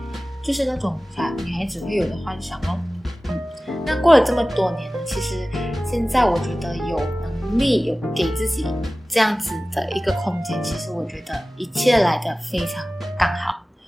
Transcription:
Already playing: C2 G3 A#3 D4 A#4
0.13 snare, hi-hat pedal
0.76 G1, brush sweep, kick
1.17 C3 G3 A#3 E4
1.38 E1, snare, hi-hat pedal
1.80 C3 F3 A3 D#4
2.00 F1, brush sweep, kick, snare
2.62 F2, kick, snare, hi-hat pedal
3.05 muted upright bass stroke, kick, snare
3.24 D#2, brush sweep, kick, snare
3.29 D#5
3.67 C3 F3 A3 D#4 G4
3.86 C2, kick, snare, hi-hat pedal
3.90 C5
4.31 D#5
4.49 A#1 D5, brush sweep, kick, snare
4.94 C5
5.11 G#1, kick, snare, hi-hat pedal
5.15 A#4
5.53 D3 G#3 A#3 F4 A4, snare
5.73 F1 G#4, brush sweep, kick, snare
6.17 F4
6.35 G1 D3 G#3 A#3 F4, kick, snare, hi-hat pedal
6.39 G4
6.80 G#4
6.97 F1 A4, brush sweep, kick, snare
7.42 G4
7.59 A#1 D#4, kick, snare, hi-hat pedal
8.02 D#3 A3 C4 F4 G4
8.19 C2 G#4, brush sweep, kick, snare
8.24 A4
8.63 D#3 A3 C4 D#4 F4
8.83 D#2, kick, snare, hi-hat pedal
9.27 snare
9.46 F2 A5, brush sweep, kick, snare
9.92 G5
10.08 G2 F5, kick, snare, hi-hat pedal
10.49 D#3 A3 C4 F4 D5
10.71 A2 D#5, brush sweep, kick, snare
11.14 muted upright bass stroke
11.33 C3, kick, snare, hi-hat pedal
11.75 D3 G#3 A#3 F4
11.95 A#2, brush sweep, kick, snare
12.57 G2 D5, kick, snare, hi-hat pedal
13.00 D#5, snare
13.20 F2 F5, brush sweep, kick, snare

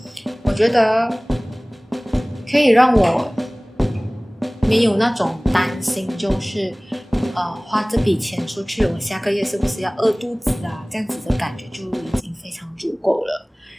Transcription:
0.05 snare
0.26 snare
0.47 concert bass drum, snare
0.68 snare
1.10 snare
1.30 concert bass drum, snare
1.51 snare
1.72 snare
1.92 snare
2.13 concert bass drum, snare
2.34 snare
2.55 snare
2.75 snare
2.96 concert bass drum, snare
3.17 snare
3.38 snare
3.80 concert bass drum, snare
4.42 snare
4.63 concert bass drum, snare
5.04 snare
5.25 snare
5.46 concert bass drum, snare
5.67 snare
5.88 snare
6.09 snare
6.30 concert bass drum, snare
6.72 snare
6.92 snare
7.13 concert bass drum, snare
7.54 snare
7.75 snare
7.96 concert bass drum, snare
8.38 snare
8.80 concert bass drum, snare
9.22 snare
9.43 snare
9.63 concert bass drum, snare
10.05 snare
10.47 concert bass drum, snare
10.67 snare
11.09 snare
11.30 concert bass drum, snare
11.72 snare
11.93 snare
12.14 concert bass drum, snare

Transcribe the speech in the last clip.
我觉得可以让我没有那种担心，就是。呃，花这笔钱出去，我下个月是不是要饿肚子啊？这样子的感觉就已经非常足够了。